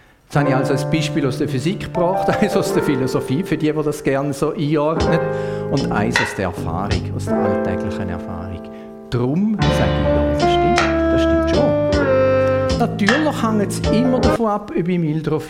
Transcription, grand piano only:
0.35 2.64 D3 medium
0.35 2.65 D4 medium
0.42 2.67 F4 soft
0.42 1.93 C5 medium
1.94 2.12 E5 soft
1.94 2.12 A5 soft
2.13 2.31 D5 soft
2.13 2.31 G5 medium
2.32 2.50 C5 soft
2.32 2.50 F5 medium
2.51 2.71 A4 soft
2.51 2.87 D5 soft
2.66 4.94 G3 medium
2.66 4.96 F4 medium
2.73 4.98 A4 medium
2.73 5.00 A#4 medium
4.96 7.25 G#3 medium
4.96 7.27 G4 medium
5.04 7.29 A#4 medium
5.04 7.30 C5 medium
7.27 9.56 A3 medium
7.27 9.58 E4 medium
7.35 9.60 G4 medium
7.35 7.41 B4 medium
7.44 9.64 C5 medium
9.59 11.87 D3 medium
9.59 11.89 D4 medium
9.66 11.90 F3 medium
9.66 11.92 C5 medium
11.89 14.17 G3 medium
11.89 13.43 F4 medium
11.96 13.45 A4 soft
11.96 13.46 A#4 medium
13.47 13.84 F4 soft
13.47 13.83 A#4 soft
13.86 14.04 A4 medium
13.86 14.04 D5 medium
14.05 14.27 C5 soft
14.05 14.36 F5 medium
14.18 14.36 G#3 medium
14.18 14.36 G4 medium
14.25 14.36 A#4 medium
14.25 14.36 C5 medium

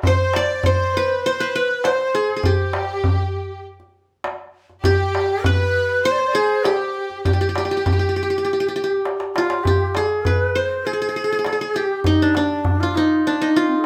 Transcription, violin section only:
0.05 0.32 C5 medium
0.36 0.65 D5 medium
0.64 0.94 C5 medium
0.95 1.24 B4 medium
1.24 1.52 C5 medium
1.55 1.84 B4 medium
1.84 2.14 C5 medium
2.14 2.35 G#4 medium
2.36 2.44 G#4 soft
2.45 3.64 G4 medium
4.83 5.40 G4 medium
5.44 6.04 B4 medium
6.04 6.32 C5 medium
6.34 6.64 G#4 medium
6.64 7.23 G4 medium
7.24 9.01 G4 medium

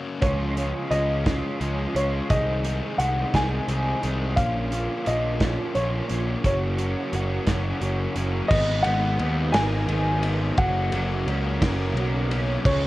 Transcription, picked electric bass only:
0.22 0.72 C#2 medium
0.91 1.41 C#2 medium
1.61 1.85 C#2 medium
1.95 2.20 C#2 medium
2.30 2.80 C2 medium
2.98 3.23 C2 medium
3.34 3.59 C2 medium
3.68 3.93 C2 medium
4.04 4.37 C2 medium
4.37 4.87 A#1 medium
5.07 5.57 A#1 medium
5.75 6.00 A#1 medium
6.10 6.35 A#1 medium
6.44 6.94 F#1 medium
7.13 7.38 F#1 medium
7.47 7.72 F#1 medium
7.81 8.07 F#1 medium
8.16 8.41 F#1 medium
8.51 8.82 G#1 medium
8.85 9.17 G#1 medium
9.19 9.51 D#2 medium
9.54 9.85 G#1 medium
9.88 10.50 G#1 medium
10.58 10.89 F#1 medium
10.92 11.23 F#1 medium
11.26 11.58 C#2 medium
11.61 11.92 F#1 medium
11.94 12.57 B1 loud
12.65 12.87 C#2 loud

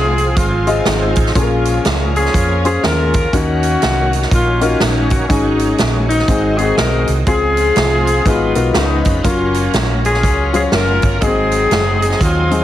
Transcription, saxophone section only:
0.00 0.33 C4 medium
0.00 0.33 F4 medium
0.00 0.37 G#4 loud
0.37 1.31 G#3 medium
0.37 1.31 C4 medium
0.37 0.67 F4 medium
0.68 0.85 F4 medium
0.87 1.16 D#4 medium
1.17 1.35 D#4 medium
1.36 2.30 G#3 medium
1.36 2.15 C#4 medium
1.36 1.85 F4 medium
2.16 2.83 C#4 medium
2.16 2.83 F4 medium
2.16 2.62 G#4 loud
2.66 2.83 G#4 medium
2.84 3.29 C#4 medium
2.84 3.30 F4 medium
2.84 3.33 A#4 loud
3.34 4.28 A#3 medium
3.34 4.28 C#4 medium
3.34 4.28 F#4 loud
4.33 5.27 A#3 medium
4.33 5.27 C#4 medium
4.33 4.62 F4 medium
4.63 4.80 F4 medium
4.81 5.11 D#4 medium
5.11 5.29 F#4 medium
5.29 6.08 F#3 medium
5.29 5.79 D#4 medium
6.09 7.04 F#3 medium
6.09 7.04 C4 medium
6.09 6.55 D#4 medium
6.58 6.77 G#4 medium
6.78 7.14 D#4 medium
6.78 7.14 F#4 medium
6.78 7.15 A#4 medium
7.28 8.22 C4 medium
7.28 8.23 F4 medium
7.28 8.26 G#4 loud
8.27 8.72 B3 medium
8.27 8.56 F4 medium
8.57 8.74 F4 medium
8.75 9.21 G#3 medium
8.75 9.21 B3 medium
8.75 9.04 D#4 medium
9.06 9.23 D#4 medium
9.26 10.20 A#3 medium
9.26 10.04 C#4 medium
9.26 9.75 F4 medium
10.06 10.73 C#4 medium
10.06 10.72 F4 medium
10.06 10.51 G#4 medium
10.56 10.64 G#4 medium
10.74 11.20 C#4 medium
10.74 11.19 F4 medium
10.74 11.20 A#4 medium
11.22 12.17 C4 medium
11.22 12.17 D#4 medium
11.22 12.22 G#4 loud
12.21 12.64 C4 medium
12.21 12.64 F4 medium

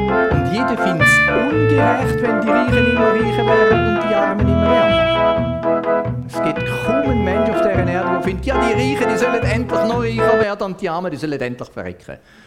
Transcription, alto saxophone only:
0.00 0.13 G#4 medium
0.12 0.33 A4 medium
0.32 0.57 F4 medium
1.01 1.30 D5 loud
1.28 1.53 B4 loud
1.51 1.81 A4 medium
1.79 2.00 B4 medium
2.01 2.24 A4 medium
2.72 3.01 B4 loud
2.99 3.25 A4 loud
3.23 3.52 G#4 loud
3.51 3.74 A4 loud
3.73 4.01 F4 loud
3.99 4.19 E4 loud
4.21 4.29 D4 medium
4.43 5.84 E4 loud
6.56 7.06 B4 medium
7.04 7.52 G#4 medium
7.53 7.63 F4 medium
7.74 7.84 F4 medium
7.83 7.93 E4 medium
7.91 8.25 F4 medium
8.54 9.01 G#4 medium
9.00 9.20 A4 medium
9.20 9.66 B4 medium
10.18 10.43 A4 loud

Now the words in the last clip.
Und jeder findet es ungerecht, wenn die Reichen immer reicher werden und die Armen immer ärmer. Es gibt kaum einen Mensch auf dieser Erde, der findet, ja, die Reichen, die sollen endlich noch reicher werden und die Armen, die sollen endlich verrecken.